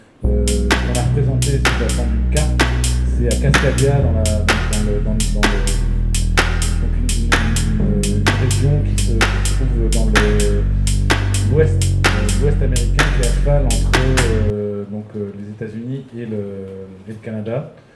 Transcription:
0, 0, Header, 1, 3, 480
1, 0, Start_track
1, 0, Tempo, 472441
1, 245, Time_signature, 4, 2, 24, 8
1, 14732, End_track
2, 0, Start_track
2, 0, Title_t, "Analog synth bass"
2, 0, Program_c, 0, 38
2, 245, Note_on_c, 0, 35, 84
2, 4062, Note_off_c, 0, 35, 0
2, 4084, Note_on_c, 0, 28, 85
2, 7901, Note_off_c, 0, 28, 0
2, 7923, Note_on_c, 0, 31, 88
2, 11741, Note_off_c, 0, 31, 0
2, 11764, Note_on_c, 0, 30, 85
2, 14732, Note_off_c, 0, 30, 0
2, 14732, End_track
3, 0, Start_track
3, 0, Title_t, "Drums"
3, 484, Note_on_c, 9, 46, 97
3, 585, Note_off_c, 9, 46, 0
3, 724, Note_on_c, 9, 39, 112
3, 825, Note_off_c, 9, 39, 0
3, 964, Note_on_c, 9, 46, 93
3, 1066, Note_off_c, 9, 46, 0
3, 1445, Note_on_c, 9, 46, 93
3, 1546, Note_off_c, 9, 46, 0
3, 1684, Note_on_c, 9, 39, 119
3, 1786, Note_off_c, 9, 39, 0
3, 1924, Note_on_c, 9, 46, 95
3, 2026, Note_off_c, 9, 46, 0
3, 2404, Note_on_c, 9, 46, 102
3, 2506, Note_off_c, 9, 46, 0
3, 2643, Note_on_c, 9, 39, 110
3, 2745, Note_off_c, 9, 39, 0
3, 2883, Note_on_c, 9, 46, 104
3, 2985, Note_off_c, 9, 46, 0
3, 3363, Note_on_c, 9, 46, 99
3, 3465, Note_off_c, 9, 46, 0
3, 3603, Note_on_c, 9, 39, 118
3, 3704, Note_off_c, 9, 39, 0
3, 3843, Note_on_c, 9, 46, 104
3, 3944, Note_off_c, 9, 46, 0
3, 4324, Note_on_c, 9, 46, 106
3, 4425, Note_off_c, 9, 46, 0
3, 4564, Note_on_c, 9, 39, 110
3, 4665, Note_off_c, 9, 39, 0
3, 4804, Note_on_c, 9, 46, 99
3, 4905, Note_off_c, 9, 46, 0
3, 5285, Note_on_c, 9, 46, 96
3, 5386, Note_off_c, 9, 46, 0
3, 5523, Note_on_c, 9, 39, 114
3, 5625, Note_off_c, 9, 39, 0
3, 5764, Note_on_c, 9, 46, 105
3, 5866, Note_off_c, 9, 46, 0
3, 6244, Note_on_c, 9, 46, 104
3, 6345, Note_off_c, 9, 46, 0
3, 6484, Note_on_c, 9, 39, 108
3, 6585, Note_off_c, 9, 39, 0
3, 6724, Note_on_c, 9, 46, 105
3, 6826, Note_off_c, 9, 46, 0
3, 7204, Note_on_c, 9, 46, 98
3, 7305, Note_off_c, 9, 46, 0
3, 7444, Note_on_c, 9, 39, 110
3, 7545, Note_off_c, 9, 39, 0
3, 7684, Note_on_c, 9, 46, 105
3, 7786, Note_off_c, 9, 46, 0
3, 8163, Note_on_c, 9, 46, 97
3, 8265, Note_off_c, 9, 46, 0
3, 8404, Note_on_c, 9, 39, 111
3, 8505, Note_off_c, 9, 39, 0
3, 8643, Note_on_c, 9, 46, 101
3, 8745, Note_off_c, 9, 46, 0
3, 9124, Note_on_c, 9, 46, 94
3, 9226, Note_off_c, 9, 46, 0
3, 9364, Note_on_c, 9, 39, 107
3, 9466, Note_off_c, 9, 39, 0
3, 9604, Note_on_c, 9, 46, 99
3, 9706, Note_off_c, 9, 46, 0
3, 10084, Note_on_c, 9, 46, 93
3, 10186, Note_off_c, 9, 46, 0
3, 10324, Note_on_c, 9, 39, 105
3, 10426, Note_off_c, 9, 39, 0
3, 10564, Note_on_c, 9, 46, 94
3, 10666, Note_off_c, 9, 46, 0
3, 11045, Note_on_c, 9, 46, 94
3, 11147, Note_off_c, 9, 46, 0
3, 11284, Note_on_c, 9, 39, 106
3, 11385, Note_off_c, 9, 39, 0
3, 11525, Note_on_c, 9, 46, 96
3, 11626, Note_off_c, 9, 46, 0
3, 12005, Note_on_c, 9, 46, 96
3, 12106, Note_off_c, 9, 46, 0
3, 12243, Note_on_c, 9, 39, 105
3, 12345, Note_off_c, 9, 39, 0
3, 12484, Note_on_c, 9, 46, 94
3, 12585, Note_off_c, 9, 46, 0
3, 12965, Note_on_c, 9, 46, 92
3, 13066, Note_off_c, 9, 46, 0
3, 13204, Note_on_c, 9, 39, 109
3, 13305, Note_off_c, 9, 39, 0
3, 13444, Note_on_c, 9, 46, 96
3, 13546, Note_off_c, 9, 46, 0
3, 13925, Note_on_c, 9, 46, 97
3, 14026, Note_off_c, 9, 46, 0
3, 14164, Note_on_c, 9, 39, 112
3, 14266, Note_off_c, 9, 39, 0
3, 14405, Note_on_c, 9, 39, 58
3, 14405, Note_on_c, 9, 46, 96
3, 14506, Note_off_c, 9, 39, 0
3, 14507, Note_off_c, 9, 46, 0
3, 14732, End_track
0, 0, End_of_file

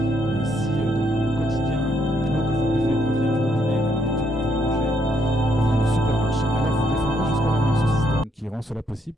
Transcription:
0, 0, Header, 1, 4, 480
1, 0, Start_track
1, 0, Key_signature, 0, "minor"
1, 0, Tempo, 500000
1, 7906, End_track
2, 0, Start_track
2, 0, Title_t, "Ambient pad"
2, 0, Program_c, 0, 92
2, 0, Note_on_c, 0, 60, 83
2, 0, Note_on_c, 0, 72, 74
2, 7906, Note_off_c, 0, 60, 0
2, 7906, Note_off_c, 0, 72, 0
2, 7906, End_track
3, 0, Start_track
3, 0, Title_t, "Analog synth pad"
3, 0, Program_c, 1, 89
3, 0, Note_on_c, 1, 45, 80
3, 0, Note_on_c, 1, 50, 68
3, 0, Note_on_c, 1, 55, 80
3, 0, Note_on_c, 1, 60, 74
3, 0, Note_on_c, 1, 64, 65
3, 7906, Note_off_c, 1, 45, 0
3, 7906, Note_off_c, 1, 50, 0
3, 7906, Note_off_c, 1, 55, 0
3, 7906, Note_off_c, 1, 60, 0
3, 7906, Note_off_c, 1, 64, 0
3, 7906, End_track
4, 0, Start_track
4, 0, Title_t, "Synth drone"
4, 0, Program_c, 2, 95
4, 0, Note_on_c, 2, 33, 77
4, 0, Note_on_c, 2, 45, 75
4, 7906, Note_off_c, 2, 33, 0
4, 7906, Note_off_c, 2, 45, 0
4, 7906, End_track
0, 0, End_of_file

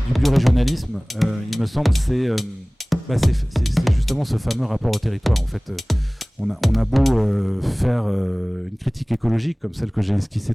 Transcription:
0, 0, Header, 1, 2, 480
1, 0, Start_track
1, 0, Tempo, 425532
1, 523, Time_signature, 4, 2, 24, 8
1, 9923, End_track
2, 0, Start_track
2, 0, Title_t, "Drums"
2, 173, Note_on_c, 9, 36, 59
2, 284, Note_on_c, 9, 42, 75
2, 286, Note_off_c, 9, 36, 0
2, 397, Note_off_c, 9, 42, 0
2, 407, Note_on_c, 9, 64, 69
2, 520, Note_off_c, 9, 64, 0
2, 525, Note_on_c, 9, 36, 119
2, 637, Note_off_c, 9, 36, 0
2, 764, Note_on_c, 9, 42, 75
2, 877, Note_off_c, 9, 42, 0
2, 1243, Note_on_c, 9, 42, 73
2, 1356, Note_off_c, 9, 42, 0
2, 1371, Note_on_c, 9, 64, 76
2, 1484, Note_off_c, 9, 64, 0
2, 1724, Note_on_c, 9, 42, 70
2, 1836, Note_off_c, 9, 42, 0
2, 2093, Note_on_c, 9, 36, 105
2, 2203, Note_on_c, 9, 42, 72
2, 2206, Note_off_c, 9, 36, 0
2, 2316, Note_off_c, 9, 42, 0
2, 2683, Note_on_c, 9, 42, 75
2, 2795, Note_off_c, 9, 42, 0
2, 3163, Note_on_c, 9, 42, 70
2, 3276, Note_off_c, 9, 42, 0
2, 3294, Note_on_c, 9, 64, 81
2, 3407, Note_off_c, 9, 64, 0
2, 3645, Note_on_c, 9, 36, 96
2, 3645, Note_on_c, 9, 42, 67
2, 3758, Note_off_c, 9, 36, 0
2, 3758, Note_off_c, 9, 42, 0
2, 4014, Note_on_c, 9, 36, 56
2, 4126, Note_off_c, 9, 36, 0
2, 4126, Note_on_c, 9, 42, 72
2, 4239, Note_off_c, 9, 42, 0
2, 4249, Note_on_c, 9, 64, 78
2, 4362, Note_off_c, 9, 64, 0
2, 4365, Note_on_c, 9, 36, 113
2, 4478, Note_off_c, 9, 36, 0
2, 4605, Note_on_c, 9, 42, 74
2, 4718, Note_off_c, 9, 42, 0
2, 5084, Note_on_c, 9, 42, 71
2, 5197, Note_off_c, 9, 42, 0
2, 5566, Note_on_c, 9, 42, 70
2, 5679, Note_off_c, 9, 42, 0
2, 5934, Note_on_c, 9, 36, 92
2, 6047, Note_off_c, 9, 36, 0
2, 6047, Note_on_c, 9, 42, 69
2, 6159, Note_off_c, 9, 42, 0
2, 6526, Note_on_c, 9, 42, 80
2, 6639, Note_off_c, 9, 42, 0
2, 6654, Note_on_c, 9, 36, 55
2, 6654, Note_on_c, 9, 42, 36
2, 6767, Note_off_c, 9, 36, 0
2, 6767, Note_off_c, 9, 42, 0
2, 7005, Note_on_c, 9, 42, 71
2, 7118, Note_off_c, 9, 42, 0
2, 7485, Note_on_c, 9, 36, 90
2, 7485, Note_on_c, 9, 42, 72
2, 7598, Note_off_c, 9, 36, 0
2, 7598, Note_off_c, 9, 42, 0
2, 7853, Note_on_c, 9, 36, 55
2, 7964, Note_on_c, 9, 42, 75
2, 7966, Note_off_c, 9, 36, 0
2, 8077, Note_off_c, 9, 42, 0
2, 9923, End_track
0, 0, End_of_file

